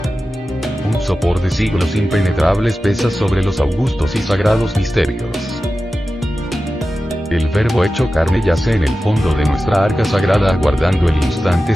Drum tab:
HH |xxxxxxxxxxxxxxox|xxxxxxxxxxxxxxox|xxxxxxxxxxxxxxox|xxxxxxxxxxxxxxox|
TB |----x-------x---|----x-------x---|----x-------x---|----x-------x---|
SD |----o-------o---|----o-------o---|----o-------o---|----o-------o---|
BD |o-----o-o-o-----|o-----o-o-o---o-|o-----o-o-o---o-|------o-o-o---o-|

HH |xxxxxxxxxxxxxxox|
TB |----x-------x---|
SD |----o-------o---|
BD |o-----o-o-o-----|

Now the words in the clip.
Un sopor de siglos impenetrables pesa sobre los augustos y sagrados misterios. El verbo hecho carne yace en el fondo de nuestra arca sagrada aguardando el instante